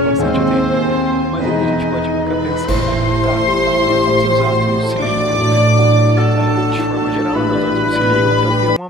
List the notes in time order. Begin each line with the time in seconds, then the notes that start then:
Already playing: E1 E2 G#3 C#4 G#4 C#5 G#5
0.18 D#2 G#3 C4 G#4 C5 D#5 G#5
1.40 E1 E2 B3 D#4 G#4 B4 D#5 G#5
1.44 B4
2.27 B4 B5
2.66 A1 A2 G3 E4 G4 C5 C6, concert bass drum, crash
2.88 E5
3.08 A3
3.27 E5
3.47 G4
3.67 E5
3.86 G4
4.07 E5
4.25 G4
4.45 F#4
4.63 G4
4.83 A4
5.00 A2 F#3 D4 F#4 D5 D6
5.20 D5
5.39 A3 F#4
5.59 D5
5.78 E4 F#4
5.97 D5
6.16 D4 F#4 A4 A5
6.38 D5
6.57 F#4
6.77 E4
6.96 F#4 A4 A5
7.16 A4
7.33 A1 A2 G3 E4 G4 B4 B5
7.54 D5
7.73 G3 F#4
7.93 D5
8.11 G4
8.31 D5
8.48 D4 G4
8.69 D5